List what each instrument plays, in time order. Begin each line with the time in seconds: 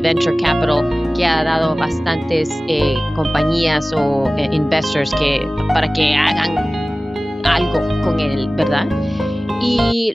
Already playing: fingered electric bass F2, steel-string acoustic guitar A#2 F3 C#4 F4, upright piano C#5
0.17 steel-string acoustic guitar F4, clean electric guitar C#5
0.46 fingered electric bass A#1, steel-string acoustic guitar A#2, clean electric guitar C#5, upright piano F5
0.75 steel-string acoustic guitar C4, upright piano D#5
0.91 fingered electric bass A#1, clean electric guitar A#4
1.04 steel-string acoustic guitar C#4
1.34 clean electric guitar G#4
1.63 steel-string acoustic guitar F3, upright piano C#5
1.78 clean electric guitar A#4
1.92 fingered electric bass F2, steel-string acoustic guitar F4
2.08 clean electric guitar G#4
2.21 steel-string acoustic guitar C#4
2.50 steel-string acoustic guitar F4, clean electric guitar G#4
2.79 fingered electric bass G#1, steel-string acoustic guitar G#2, upright piano C5
2.96 clean electric guitar C5
3.08 steel-string acoustic guitar D#4
3.25 fingered electric bass G#1, clean electric guitar D#5
3.37 steel-string acoustic guitar C4, upright piano D#5
3.67 steel-string acoustic guitar D#4
3.97 steel-string acoustic guitar G#3, upright piano F5
4.25 fingered electric bass D#2, steel-string acoustic guitar G#4, upright piano D#5
4.54 steel-string acoustic guitar C4
4.83 steel-string acoustic guitar G#4, clean electric guitar C5
5.12 fingered electric bass G#1, steel-string acoustic guitar G#2, clean electric guitar C5, upright piano D#5
5.42 steel-string acoustic guitar D#4
5.58 fingered electric bass G#1, clean electric guitar A#4
5.69 steel-string acoustic guitar C4, upright piano F#5
6.00 steel-string acoustic guitar D#4, clean electric guitar G#4
6.27 steel-string acoustic guitar G#3, upright piano G#5
6.44 clean electric guitar A#4
6.56 fingered electric bass D#2, steel-string acoustic guitar G#4, upright piano F#5
6.74 clean electric guitar G#4
6.88 steel-string acoustic guitar C4
7.16 clean electric guitar G#4, steel-string acoustic guitar G#4
7.45 fingered electric bass G#1, steel-string acoustic guitar G#2, upright piano F5
7.61 clean electric guitar C5
7.74 steel-string acoustic guitar D#4, upright piano D#5
7.90 fingered electric bass G#1, clean electric guitar D#5
8.03 steel-string acoustic guitar C4
8.33 steel-string acoustic guitar D#4
8.62 steel-string acoustic guitar G#3, upright piano C5
8.90 fingered electric bass D#2, steel-string acoustic guitar G#4, upright piano C#5
9.20 steel-string acoustic guitar C4, upright piano C5
9.49 steel-string acoustic guitar G#4, clean electric guitar C5
9.78 fingered electric bass G#1, steel-string acoustic guitar G#2, clean electric guitar C5, upright piano F5